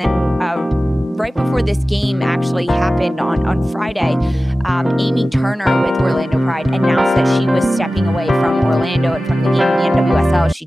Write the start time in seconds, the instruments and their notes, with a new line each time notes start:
0.03 fretless electric bass C2, tine electric piano F3 A#3 D#4 G4
0.55 tine electric piano F3 A#3 D#4 G4
0.71 fretless electric bass C2
1.23 muted fretless electric bass stroke
1.36 fretless electric bass C3, tine electric piano F3 A#3 D#4 G4
1.55 fretless electric bass C2
1.69 tine electric piano D#4 G4
2.03 fretless electric bass C3
2.21 tine electric piano F3 A#3 D#4 G4
2.68 fretless electric bass C2, tine electric piano F3 A#3 D#4 F4
3.20 tine electric piano F3 A#3 D#4 G4
3.36 fretless electric bass C2
3.88 muted fretless electric bass stroke
4.00 fretless electric bass C3, tine electric piano F3 A#3 D#4 F4
4.20 fretless electric bass C2
4.33 tine electric piano D#4 A#4
4.68 fretless electric bass C3
4.85 tine electric piano F3 A#3 D#4 A#4
5.34 fretless electric bass C3, ambient pad C3 F3 G3 A#3 D4
5.66 fretless electric bass C3, tine electric piano G3 C4 F4 A#4
5.86 muted fretless electric bass stroke
5.99 fretless electric bass C3
6.17 muted fretless electric bass stroke
6.32 fretless electric bass C3, tine electric piano F4 C5
6.65 fretless electric bass C3
6.82 tine electric piano G3 C4 F4 C5
6.97 tine electric piano G3 C4 F4 A#4, muted fretless electric bass stroke
7.16 fretless electric bass C3
7.47 tine electric piano G3 C4 F4 C5
7.63 fretless electric bass A#3
7.80 tine electric piano F4 G4
7.96 fretless electric bass G2, ambient pad C4
8.15 muted fretless electric bass stroke
8.28 fretless electric bass C3, tine electric piano G3 C4 F4 G4
8.47 muted fretless electric bass stroke
8.62 fretless electric bass A#2
8.81 muted fretless electric bass stroke
8.94 fretless electric bass C3, tine electric piano F4 A#4
9.13 muted fretless electric bass stroke
9.29 fretless electric bass C3
9.45 tine electric piano G3 C4 F4 G4
9.59 tine electric piano G3 C4 F4 C5 G5
9.92 fretless electric bass C3, tine electric piano F5
10.09 fretless electric bass D#2, tine electric piano G3 C4 F4 G4
10.25 tine electric piano D5
10.43 tine electric piano F4 A#4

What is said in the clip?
then uh, right before this game actually happened on on Friday, um, Amy Turner with Orlando Pride announced that she was stepping away from Orlando and from the game in the NWSL. She